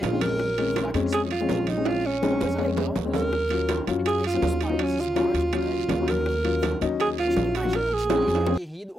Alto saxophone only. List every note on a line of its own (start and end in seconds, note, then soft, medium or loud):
0.00 0.23 F4 medium
0.22 0.95 A#4 medium
1.14 1.22 G#4 medium
1.32 1.70 F4 medium
1.68 1.88 D#4 medium
1.87 2.08 F4 medium
2.06 2.88 C#4 medium
3.15 3.84 A#4 medium
4.07 4.24 G#4 loud
4.27 4.65 F4 loud
4.64 4.84 D#4 medium
4.82 5.02 C#4 medium
5.00 6.12 F4 medium
6.10 6.83 A#4 medium
7.01 7.09 G#4 loud
7.19 7.53 F4 loud
7.57 7.77 F#4 medium
7.75 7.95 A#4 loud
7.94 8.58 G#4 loud